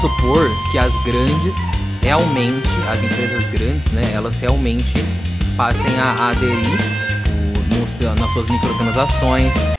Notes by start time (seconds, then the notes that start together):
0.07 C6
0.18 C2, kick, ride
0.34 F1 C6, snare, ride
0.64 F1, ride
0.81 C2, kick, ride
1.10 C2, ride
1.26 F2, snare, ride
1.57 F2, ride
1.73 G2, kick, ride
2.03 G2 A#4, kick, ride
2.18 A#2, snare, ride
2.37 G4
2.49 ride
2.64 G2 A#4, kick, ride
2.83 C5
2.93 G2, ride
2.98 C5
3.08 G#2, snare, ride
3.38 G#2, ride
3.56 D#2, kick, ride
3.86 D#2, kick, ride
4.00 A#1, snare, ride
4.31 A#1, ride
4.48 C2, kick, ride
4.77 C2, snare, ride
4.94 F2, snare, ride
5.24 F2, ride
5.40 G2, kick, ride
5.71 G2 A#4, kick, ride
5.87 A#2, snare, ride
6.04 G4
6.17 ride
6.33 G2 A#4, kick, ride
6.53 C5
6.62 G2, snare, ride
6.67 C5
6.78 G#2, snare, ride
7.09 G#2, ride
7.25 D#2, kick, ride
7.55 D#2, kick, ride
7.71 A#1, snare, ride
8.00 D#2, ride
8.17 F1 C6, kick, ride
8.46 F1, snare, ride
8.50 A#5
8.63 A#1 C6, snare, ride
8.82 F5
8.92 A#1, ride
8.96 A#5
9.09 C2 D#5, kick, ride
9.27 F5
9.39 C2, kick, ride
9.43 C5
9.54 D#2 D#5, snare, ride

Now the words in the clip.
supor que as grandes realmente, as empresas grandes, né, elas realmente passem a, aderir, tipo, no, nas suas microtransações